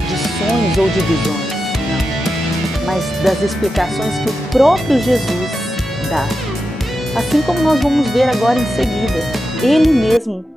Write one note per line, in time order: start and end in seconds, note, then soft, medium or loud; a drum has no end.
0.00 0.22 D2 loud
0.00 0.22 D3 loud
0.00 0.23 A3 loud
0.00 0.23 D4 loud
0.00 0.13 G#5 loud
0.13 0.49 F#5 loud
0.23 0.70 E2 loud
0.23 0.73 E3 loud
0.23 0.73 B3 loud
0.23 0.74 E4 loud
0.23 snare loud
0.23 ride loud
0.49 0.73 G#5 loud
0.49 ride loud
0.74 1.21 A1 loud
0.74 1.23 A2 loud
0.74 1.24 E3 loud
0.74 1.24 A3 medium
0.74 1.00 E5 loud
0.74 kick loud
0.74 ride loud
1.00 1.51 C#5 loud
1.00 ride medium
1.25 snare loud
1.25 ride loud
1.50 1.76 F#5 medium
1.50 ride medium
1.63 snare soft
1.75 1.98 C2 medium
1.75 1.99 C3 medium
1.75 2.00 G3 medium
1.75 2.00 C4 loud
1.75 2.47 E5 medium
1.75 kick loud
1.75 ride loud
2.00 2.23 D2 loud
2.00 2.25 D3 medium
2.00 2.26 A3 loud
2.00 2.26 D4 medium
2.00 kick loud
2.00 ride medium
2.25 2.72 E2 loud
2.25 2.75 E3 loud
2.25 2.75 B3 loud
2.25 2.75 E4 loud
2.25 snare loud
2.25 ride loud
2.51 snare medium
2.64 snare loud
2.74 3.64 D2 medium
2.74 3.25 D3 medium
2.74 3.47 D5 loud
2.74 kick loud
2.74 crash medium
2.90 snare soft
3.01 closed hi-hat medium
3.14 closed hi-hat medium
3.26 4.53 D3 medium
3.26 snare loud
3.26 closed hi-hat medium
3.51 4.00 A3 medium
3.51 closed hi-hat medium
3.64 closed hi-hat medium
3.75 4.43 D3 loud
3.75 4.26 F#4 medium
3.75 4.23 F#5 medium
3.75 kick loud
3.75 closed hi-hat medium
4.01 4.52 A3 medium
4.01 closed hi-hat medium
4.27 4.52 F#4 medium
4.27 snare loud
4.27 closed hi-hat medium
4.52 5.41 A1 medium
4.52 4.76 A2 medium
4.52 4.79 F#5 medium
4.52 kick loud
4.52 closed hi-hat medium
4.76 6.04 A2 medium
4.76 5.27 E5 loud
4.76 closed hi-hat medium
5.03 closed hi-hat medium
5.15 closed hi-hat medium
5.28 6.55 E3 medium
5.28 5.52 E5 medium
5.28 snare loud
5.28 closed hi-hat medium
5.53 6.02 A3 medium
5.53 6.52 C#5 medium
5.53 closed hi-hat medium
5.78 6.68 A1 medium
5.78 6.28 E4 medium
5.78 kick loud
5.78 closed hi-hat medium
6.04 6.80 A3 medium
6.04 closed hi-hat medium
6.17 closed hi-hat medium
6.29 6.80 E4 medium
6.29 snare loud
6.29 closed hi-hat medium
6.55 6.81 C#4 medium
6.55 closed hi-hat medium
6.81 7.70 B1 loud
6.81 8.08 B2 medium
6.81 7.34 B4 medium
6.81 kick medium
6.81 closed hi-hat medium
7.06 closed hi-hat medium
7.19 closed hi-hat medium
7.31 8.58 F#3 medium
7.31 7.81 D#5 medium
7.31 snare loud
7.31 closed hi-hat medium
7.56 8.06 B3 medium
7.56 closed hi-hat medium
7.70 closed hi-hat medium
7.81 8.49 B2 medium
7.81 8.30 F#4 medium
7.81 8.05 F#5 medium
7.81 kick loud
7.81 closed hi-hat medium
8.06 9.59 B3 medium
8.06 8.31 F#5 loud
8.06 closed hi-hat medium
8.31 9.59 F#4 medium
8.31 8.56 D#5 medium
8.31 snare loud
8.31 closed hi-hat medium
8.57 9.47 B1 medium
8.57 9.84 D#4 medium
8.57 8.80 D#5 medium
8.57 closed hi-hat medium
8.81 10.10 B2 medium
8.81 9.06 F#5 loud
8.81 kick medium
8.81 closed hi-hat medium
9.08 9.35 D#5 medium
9.08 kick medium
9.08 closed hi-hat medium
9.21 closed hi-hat medium
9.33 10.17 F#3 medium
9.33 9.58 C#5 medium
9.33 snare loud
9.33 closed hi-hat medium
9.59 10.09 B3 medium
9.59 10.17 B4 medium
9.59 closed hi-hat medium
9.84 10.07 B1 medium
9.84 10.17 F#4 medium
9.84 kick medium
9.84 closed hi-hat medium
10.09 10.17 B1 medium
10.09 10.17 B3 medium
10.09 closed hi-hat medium